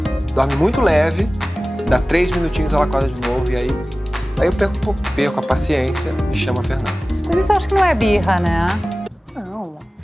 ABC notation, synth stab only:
X:1
M:4/4
L:1/8
Q:"Swing 16ths" 1/4=132
K:Dblyd
V:1 name="Synth stab"
[DFce] z2 [DFcf] z4 | [=E,^G,^D^F] z2 [E,G,D^G] z4 | [A,CGB] z2 [A,CGc] z4 | [E,G,=DF] z2 [E,G,DG] z4 |
[DFce] z2 [DFcf] z4 |]